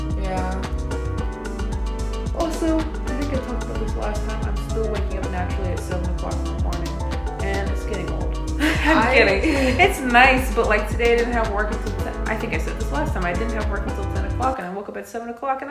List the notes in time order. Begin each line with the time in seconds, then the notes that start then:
Already playing: A#1 C#3 B3 C#4 D#4 F#4 A#4
0.10 kick, shaker
0.24 high agogo, shaker
0.36 B1 B3 C#4 D#4 F#4 A#4, open hi-hat, shaker
0.51 shaker
0.64 C#2, kick, clap, high agogo, low woodblock, shaker
0.78 shaker
0.90 B1 B3 C#4 D#4 F#4 A#4, cross-stick, open hi-hat, high agogo, shaker
1.05 mid tom, shaker
1.17 G1 G3 A3 D4 F#4 G4 A4 B4, kick, high agogo, shaker
1.32 shaker
1.45 cross-stick, open hi-hat, shaker
1.59 G1, cross-stick, high agogo, shaker
1.72 kick, low woodblock, shaker
1.86 high agogo, shaker
1.99 G1, open hi-hat, shaker
2.13 high agogo, shaker
2.26 F#1, kick, shaker
2.40 F#1, snare, high agogo, shaker
2.52 A3 D4 F#4 G4 B4, snare, open hi-hat, shaker
2.67 G1, shaker
2.80 kick, clap, high agogo, low woodblock, shaker
2.94 cross-stick, shaker
3.06 G1 A3 D4 F#4 G4 D5, cross-stick, open hi-hat, high agogo, shaker
3.21 cross-stick, snare, mid tom, shaker
3.33 A1 C#3 A3 C#4 E4 G#4 B4, kick, high agogo, shaker
3.48 shaker
3.61 cross-stick, open hi-hat, shaker
3.75 F#1, cross-stick, high agogo, shaker
3.88 kick, low woodblock, shaker
4.02 high agogo, shaker
4.15 G#1, open hi-hat, shaker
4.29 high agogo, shaker
4.42 kick, shaker
4.56 high agogo, shaker
4.69 A1 G#4 E5, open hi-hat, shaker
4.83 F#4 D#5, shaker
4.96 B1, kick, clap, high agogo, low woodblock, shaker
5.11 E4 C#5, shaker
5.22 C2 D3 C4 D4 E4 G4 B4, cross-stick, open hi-hat, high agogo, shaker
5.37 mid tom, shaker
5.50 C2, kick, high agogo, shaker
5.64 mid tom, shaker
5.77 cross-stick, open hi-hat, shaker
5.91 C2, cross-stick, high agogo, shaker
6.04 kick, low woodblock, shaker
6.18 high agogo, shaker
6.31 C2, open hi-hat, shaker
6.45 high agogo, shaker
6.59 B1, kick, shaker
6.73 B1, snare, high agogo, shaker
6.86 D5 B5, snare, open hi-hat, shaker
6.99 C2 C5 A5, shaker
7.12 C2 B4 G5, kick, clap, high agogo, low woodblock, shaker
7.27 A4 F#5, cross-stick, shaker
7.39 B1 G4 E5, cross-stick, open hi-hat, high agogo, shaker
7.53 C2 F#4 D5, cross-stick, snare, shaker
7.65 B1 C#3 B3 C#4 D#4 F#4 A#4, kick, high agogo, shaker
7.81 shaker
7.94 cross-stick, open hi-hat, shaker
8.08 G#1, cross-stick, high agogo, shaker
8.21 kick, low woodblock, shaker
8.35 high agogo, shaker
8.48 A#1, open hi-hat, shaker
8.62 high agogo, shaker
8.75 kick, shaker
8.89 high agogo, shaker
9.01 B1 B3 C#4 D#4 F#4 C#5, open hi-hat, shaker
9.16 shaker
9.29 C#2, kick, clap, high agogo, low woodblock, shaker
9.43 F#4 D#5, shaker
9.56 B1 A#4 F#5, cross-stick, open hi-hat, high agogo, shaker
9.70 C#5, mid tom, shaker
9.82 G1 G3 A3 D4 F#4 G4 A4 B4, kick, high agogo, shaker
9.97 shaker
10.10 cross-stick, open hi-hat, shaker
10.24 G1, cross-stick, high agogo, shaker
10.37 kick, low woodblock, shaker
10.51 high agogo, shaker
10.64 G1, open hi-hat, shaker
10.78 high agogo, shaker
10.91 F#1, kick, shaker
11.05 F#1, snare, high agogo, shaker
11.17 A3 D4 F#4 G4 B4 A5, snare, open hi-hat, shaker
11.32 G1, shaker
11.45 G5, kick, clap, high agogo, low woodblock, shaker
11.59 cross-stick, shaker
11.71 G1 A3 D4 F#4 G4 B4 F#5, cross-stick, open hi-hat, high agogo, shaker
11.86 cross-stick, snare, mid tom, shaker
11.98 A1 C#3 A3 C#4 E4 G#4 B4, kick, high agogo, shaker
12.13 shaker
12.26 cross-stick, open hi-hat, shaker
12.40 F#1, cross-stick, high agogo, shaker
12.53 kick, low woodblock, shaker
12.67 high agogo, shaker
12.80 G#1, open hi-hat, shaker
12.94 high agogo, shaker
13.08 kick, shaker
13.22 high agogo, shaker
13.33 A1 A3 C#4 E4 G#4 C#5, open hi-hat, shaker
13.49 shaker
13.61 B1, kick, clap, high agogo, low woodblock, shaker
13.76 shaker
13.87 C2 D3 C4 D4 E4 G4 B4, cross-stick, open hi-hat, high agogo, shaker
14.03 mid tom, shaker
14.16 C2, kick, high agogo, shaker
14.30 mid tom, shaker
14.43 cross-stick, open hi-hat, shaker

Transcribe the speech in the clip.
Yeah. Also, I think I talked about this last time. I'm still waking up naturally at seven o'clock in the morning, and it's getting old. I'm I- kidding. It's nice, but like today, I didn't have work until ten. I think I said this last time. I didn't have work until ten o'clock, and I woke up at seven o'clock, and